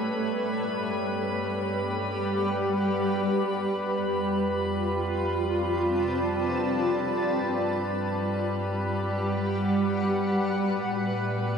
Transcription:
0, 0, Header, 1, 5, 480
1, 0, Start_track
1, 0, Tempo, 500000
1, 11116, End_track
2, 0, Start_track
2, 0, Title_t, "Synth texture"
2, 0, Program_c, 0, 99
2, 0, Note_on_c, 0, 71, 71
2, 0, Note_on_c, 0, 83, 73
2, 11116, Note_off_c, 0, 71, 0
2, 11116, Note_off_c, 0, 83, 0
2, 11116, End_track
3, 0, Start_track
3, 0, Title_t, "Ambient pad"
3, 0, Program_c, 1, 92
3, 0, Note_on_c, 1, 57, 72
3, 0, Note_on_c, 1, 69, 83
3, 0, Note_on_c, 1, 71, 68
3, 0, Note_on_c, 1, 73, 80
3, 99, Note_off_c, 1, 57, 0
3, 102, Note_on_c, 1, 55, 69
3, 394, Note_on_c, 1, 67, 85
3, 1399, Note_off_c, 1, 73, 0
3, 1405, Note_off_c, 1, 69, 0
3, 1562, Note_on_c, 1, 78, 81
3, 3351, Note_on_c, 1, 65, 81
3, 3357, Note_off_c, 1, 78, 0
3, 3359, Note_off_c, 1, 71, 0
3, 3360, Note_off_c, 1, 55, 0
3, 4411, Note_on_c, 1, 60, 76
3, 4646, Note_off_c, 1, 67, 0
3, 4807, Note_on_c, 1, 81, 89
3, 4812, Note_on_c, 1, 74, 68
3, 6602, Note_on_c, 1, 55, 69
3, 6615, Note_off_c, 1, 65, 0
3, 6620, Note_off_c, 1, 60, 0
3, 7374, Note_on_c, 1, 67, 84
3, 7913, Note_off_c, 1, 81, 0
3, 7916, Note_off_c, 1, 74, 0
3, 8085, Note_on_c, 1, 71, 74
3, 8086, Note_on_c, 1, 78, 70
3, 9870, Note_off_c, 1, 55, 0
3, 9880, Note_on_c, 1, 57, 78
3, 10792, Note_on_c, 1, 69, 89
3, 11116, Note_off_c, 1, 57, 0
3, 11116, Note_off_c, 1, 67, 0
3, 11116, Note_off_c, 1, 69, 0
3, 11116, Note_off_c, 1, 71, 0
3, 11116, Note_off_c, 1, 78, 0
3, 11116, End_track
4, 0, Start_track
4, 0, Title_t, "Harmonium"
4, 0, Program_c, 2, 20
4, 0, Note_on_c, 2, 55, 59
4, 11116, Note_off_c, 2, 55, 0
4, 11116, End_track
5, 0, Start_track
5, 0, Title_t, "Synth drone"
5, 0, Program_c, 3, 95
5, 98, Note_on_c, 3, 43, 74
5, 3304, Note_off_c, 3, 43, 0
5, 3353, Note_on_c, 3, 41, 76
5, 6562, Note_off_c, 3, 41, 0
5, 6608, Note_on_c, 3, 43, 84
5, 9819, Note_off_c, 3, 43, 0
5, 9873, Note_on_c, 3, 45, 82
5, 11116, Note_off_c, 3, 45, 0
5, 11116, End_track
0, 0, End_of_file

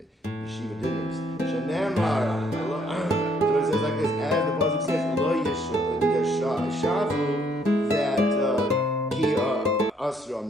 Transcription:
0, 0, Header, 1, 2, 480
1, 0, Start_track
1, 0, Key_signature, 0, "minor"
1, 0, Tempo, 594059
1, 193, Time_signature, 3, 2, 24, 8
1, 672, Tempo, 560748
1, 2112, Tempo, 605449
1, 3072, Tempo, 575816
1, 4512, Tempo, 545455
1, 8423, End_track
2, 0, Start_track
2, 0, Title_t, "Nylon-string guitar"
2, 0, Program_c, 0, 24
2, 197, Note_on_c, 0, 45, 45
2, 660, Note_off_c, 0, 45, 0
2, 673, Note_on_c, 0, 52, 39
2, 674, Note_on_c, 0, 60, 42
2, 1144, Note_off_c, 0, 60, 0
2, 1148, Note_off_c, 0, 52, 0
2, 1154, Note_on_c, 0, 60, 47
2, 1158, Note_on_c, 0, 52, 45
2, 1601, Note_off_c, 0, 60, 0
2, 1603, Note_off_c, 0, 52, 0
2, 1641, Note_on_c, 0, 45, 61
2, 2099, Note_off_c, 0, 45, 0
2, 2116, Note_on_c, 0, 52, 44
2, 2122, Note_on_c, 0, 62, 51
2, 2572, Note_off_c, 0, 52, 0
2, 2572, Note_off_c, 0, 62, 0
2, 2581, Note_on_c, 0, 52, 47
2, 2581, Note_on_c, 0, 69, 71
2, 2582, Note_on_c, 0, 62, 51
2, 2817, Note_off_c, 0, 69, 0
2, 2822, Note_on_c, 0, 68, 53
2, 3042, Note_off_c, 0, 62, 0
2, 3043, Note_off_c, 0, 52, 0
2, 3060, Note_off_c, 0, 68, 0
2, 3074, Note_on_c, 0, 71, 66
2, 3078, Note_on_c, 0, 45, 44
2, 3307, Note_off_c, 0, 71, 0
2, 3336, Note_on_c, 0, 69, 46
2, 3545, Note_off_c, 0, 45, 0
2, 3557, Note_off_c, 0, 69, 0
2, 3561, Note_on_c, 0, 72, 60
2, 3566, Note_on_c, 0, 52, 38
2, 3573, Note_on_c, 0, 60, 35
2, 3790, Note_off_c, 0, 72, 0
2, 3807, Note_on_c, 0, 74, 59
2, 4029, Note_off_c, 0, 52, 0
2, 4030, Note_off_c, 0, 60, 0
2, 4032, Note_off_c, 0, 74, 0
2, 4035, Note_on_c, 0, 76, 71
2, 4038, Note_on_c, 0, 52, 34
2, 4041, Note_on_c, 0, 60, 41
2, 4266, Note_off_c, 0, 76, 0
2, 4278, Note_on_c, 0, 72, 60
2, 4479, Note_off_c, 0, 52, 0
2, 4479, Note_off_c, 0, 60, 0
2, 4503, Note_off_c, 0, 72, 0
2, 4510, Note_on_c, 0, 40, 41
2, 4514, Note_on_c, 0, 71, 58
2, 4747, Note_off_c, 0, 71, 0
2, 4765, Note_on_c, 0, 69, 53
2, 4982, Note_off_c, 0, 40, 0
2, 4993, Note_off_c, 0, 69, 0
2, 5003, Note_on_c, 0, 52, 36
2, 5006, Note_on_c, 0, 68, 54
2, 5013, Note_on_c, 0, 59, 38
2, 5471, Note_off_c, 0, 68, 0
2, 5486, Note_off_c, 0, 52, 0
2, 5494, Note_off_c, 0, 59, 0
2, 5496, Note_on_c, 0, 52, 41
2, 5505, Note_on_c, 0, 59, 39
2, 5726, Note_on_c, 0, 69, 58
2, 5941, Note_off_c, 0, 52, 0
2, 5945, Note_off_c, 0, 59, 0
2, 5960, Note_off_c, 0, 69, 0
2, 5961, Note_on_c, 0, 50, 47
2, 5964, Note_on_c, 0, 71, 50
2, 6430, Note_off_c, 0, 50, 0
2, 6449, Note_on_c, 0, 56, 36
2, 6455, Note_on_c, 0, 64, 43
2, 6648, Note_off_c, 0, 71, 0
2, 6670, Note_on_c, 0, 76, 73
2, 6900, Note_off_c, 0, 56, 0
2, 6901, Note_off_c, 0, 76, 0
2, 6902, Note_off_c, 0, 64, 0
2, 6907, Note_on_c, 0, 74, 76
2, 6910, Note_on_c, 0, 56, 42
2, 6915, Note_on_c, 0, 64, 41
2, 7251, Note_off_c, 0, 74, 0
2, 7265, Note_on_c, 0, 71, 63
2, 7348, Note_off_c, 0, 56, 0
2, 7349, Note_off_c, 0, 64, 0
2, 7369, Note_off_c, 0, 71, 0
2, 7372, Note_on_c, 0, 72, 64
2, 7378, Note_on_c, 0, 48, 50
2, 7717, Note_off_c, 0, 72, 0
2, 7732, Note_on_c, 0, 71, 63
2, 7836, Note_on_c, 0, 69, 71
2, 7838, Note_on_c, 0, 57, 45
2, 7841, Note_off_c, 0, 48, 0
2, 7843, Note_on_c, 0, 64, 46
2, 7856, Note_off_c, 0, 71, 0
2, 7960, Note_on_c, 0, 71, 69
2, 7970, Note_off_c, 0, 69, 0
2, 8205, Note_off_c, 0, 71, 0
2, 8209, Note_on_c, 0, 72, 65
2, 8321, Note_off_c, 0, 57, 0
2, 8329, Note_off_c, 0, 64, 0
2, 8331, Note_on_c, 0, 57, 41
2, 8335, Note_on_c, 0, 69, 64
2, 8339, Note_on_c, 0, 64, 48
2, 8341, Note_off_c, 0, 72, 0
2, 8423, Note_off_c, 0, 57, 0
2, 8423, Note_off_c, 0, 64, 0
2, 8423, Note_off_c, 0, 69, 0
2, 8423, End_track
0, 0, End_of_file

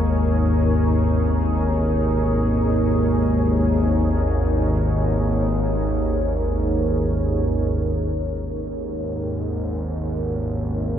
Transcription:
0, 0, Header, 1, 3, 480
1, 0, Start_track
1, 0, Tempo, 500000
1, 10541, End_track
2, 0, Start_track
2, 0, Title_t, "Ambient pad"
2, 0, Program_c, 0, 92
2, 0, Note_on_c, 0, 63, 67
2, 0, Note_on_c, 0, 68, 68
2, 0, Note_on_c, 0, 70, 68
2, 0, Note_on_c, 0, 73, 75
2, 10541, Note_off_c, 0, 63, 0
2, 10541, Note_off_c, 0, 68, 0
2, 10541, Note_off_c, 0, 70, 0
2, 10541, Note_off_c, 0, 73, 0
2, 10541, End_track
3, 0, Start_track
3, 0, Title_t, "Synth drone"
3, 0, Program_c, 1, 95
3, 0, Note_on_c, 1, 32, 72
3, 0, Note_on_c, 1, 39, 74
3, 7760, Note_off_c, 1, 32, 0
3, 7760, Note_off_c, 1, 39, 0
3, 7772, Note_on_c, 1, 32, 64
3, 7772, Note_on_c, 1, 39, 69
3, 10541, Note_off_c, 1, 32, 0
3, 10541, Note_off_c, 1, 39, 0
3, 10541, End_track
0, 0, End_of_file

